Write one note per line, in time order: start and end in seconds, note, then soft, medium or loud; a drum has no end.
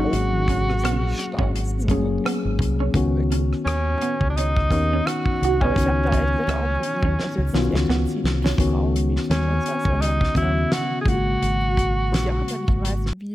0.00 1.03 F#3 medium
0.00 1.04 A#3 medium
0.00 1.04 C#4 medium
0.00 1.84 F#4 loud
0.00 1.04 G#4 medium
0.13 0.84 G#1 medium
0.13 closed hi-hat medium
0.48 0.61 C#4 medium
0.48 kick medium
0.48 closed hi-hat medium
0.70 cross-stick soft
0.83 1.12 A#1 medium
0.83 0.95 B3 medium
0.83 cross-stick loud
0.83 closed hi-hat medium
1.19 muted clean electric guitar stroke soft
1.19 closed hi-hat medium
1.39 1.89 G#1 medium
1.39 1.48 C#4 medium
1.39 kick medium
1.56 closed hi-hat medium
1.88 2.17 F#1 medium
1.88 2.84 F#3 medium
1.88 2.84 A#3 medium
1.88 2.84 C#4 medium
1.88 2.02 C#4 medium
1.88 2.85 G#4 medium
1.88 kick medium
1.88 closed hi-hat medium
2.25 2.37 B3 medium
2.25 cross-stick loud
2.25 closed hi-hat medium
2.45 2.57 G#1 medium
2.59 2.88 C2 medium
2.59 muted clean electric guitar stroke soft
2.59 kick medium
2.59 closed hi-hat medium
2.80 2.89 C#4 medium
2.94 3.52 C#2 loud
2.94 4.21 D#3 medium
2.94 4.22 B3 medium
2.94 4.22 C#4 medium
2.94 4.22 F#4 medium
2.94 kick loud
2.94 closed hi-hat medium
3.32 3.43 C#4 medium
3.32 closed hi-hat medium
3.53 cross-stick soft
3.65 3.94 D#2 medium
3.65 4.25 C#4 medium
3.65 cross-stick loud
3.65 closed hi-hat medium
4.01 4.14 B3 medium
4.01 closed hi-hat medium
4.21 4.71 C#2 medium
4.21 kick medium
4.29 4.38 D4 medium
4.37 4.49 C#4 medium
4.37 5.08 D#4 medium
4.37 closed hi-hat medium
4.57 kick medium
4.57 cross-stick soft
4.70 5.00 D#2 medium
4.70 5.65 D#3 medium
4.70 5.66 B3 medium
4.70 5.66 C#4 medium
4.70 5.66 D#4 medium
4.70 kick medium
4.70 closed hi-hat medium
4.74 muted clean electric guitar stroke soft
4.93 5.01 C#4 medium
5.07 5.63 F#4 loud
5.07 muted clean electric guitar stroke soft
5.07 cross-stick medium
5.07 closed hi-hat medium
5.26 kick medium
5.42 5.71 C2 medium
5.42 5.56 F#4 medium
5.42 closed hi-hat medium
5.61 5.72 B3 medium
5.61 7.88 C#4 medium
5.61 kick medium
5.76 6.34 C#2 medium
5.76 7.03 D#3 medium
5.76 7.03 B3 medium
5.76 7.04 C#4 medium
5.76 7.04 F#4 medium
5.76 kick loud
5.76 closed hi-hat medium
6.12 6.24 C#4 medium
6.12 kick medium
6.12 closed hi-hat medium
6.47 6.76 C#2 medium
6.47 6.60 B3 medium
6.47 cross-stick medium
6.47 closed hi-hat medium
6.83 muted clean electric guitar stroke soft
6.83 closed hi-hat medium
7.03 7.15 D#2 medium
7.03 7.13 C#4 medium
7.03 kick medium
7.20 snare soft
7.38 7.50 C#2 medium
7.53 7.70 B1 medium
7.53 8.48 D#3 medium
7.53 8.48 B3 medium
7.53 8.49 C#4 medium
7.53 7.67 C#4 medium
7.53 7.62 F4 medium
7.53 snare medium
7.62 8.53 F#4 medium
7.73 7.85 C#2 medium
7.73 snare medium
7.89 8.05 C#2 medium
7.89 8.01 B3 medium
7.89 snare medium
8.24 8.53 C2 medium
8.24 muted clean electric guitar stroke soft
8.24 snare medium
8.44 8.53 C#4 medium
8.44 snare medium
8.58 9.17 C#2 medium
8.58 9.85 D#3 medium
8.58 9.86 B3 medium
8.58 9.86 C#4 medium
8.58 9.86 F#4 medium
8.58 kick loud
8.58 closed hi-hat medium
8.96 closed hi-hat medium
9.16 snare soft
9.30 9.58 D#2 medium
9.30 10.03 C#4 medium
9.30 snare loud
9.30 closed hi-hat medium
9.66 closed hi-hat medium
9.85 10.26 C#2 medium
9.85 kick medium
10.02 10.36 D#4 medium
10.02 closed hi-hat medium
10.21 kick medium
10.21 snare soft
10.35 10.64 D#2 medium
10.35 11.04 C#3 medium
10.35 11.06 B3 medium
10.35 11.06 C#4 medium
10.35 10.74 E4 medium
10.35 11.07 F#4 medium
10.35 kick medium
10.35 closed hi-hat medium
10.72 11.01 F#4 medium
10.72 snare medium
10.72 closed hi-hat medium
11.01 11.10 G#4 medium
11.05 11.35 G#1 medium
11.05 12.32 C#3 medium
11.05 12.33 G#3 medium
11.05 12.33 A#3 medium
11.05 11.14 F4 medium
11.05 13.13 F#4 loud
11.05 kick medium
11.05 closed hi-hat medium
11.14 12.37 F#4 medium
11.42 12.12 G#1 medium
11.42 closed hi-hat medium
11.77 kick medium
11.77 closed hi-hat medium
12.12 12.41 A#1 medium
12.12 snare loud
12.12 closed hi-hat medium
12.48 closed hi-hat medium
12.68 13.13 G#1 medium
12.68 kick medium
12.85 closed hi-hat medium
13.06 snare soft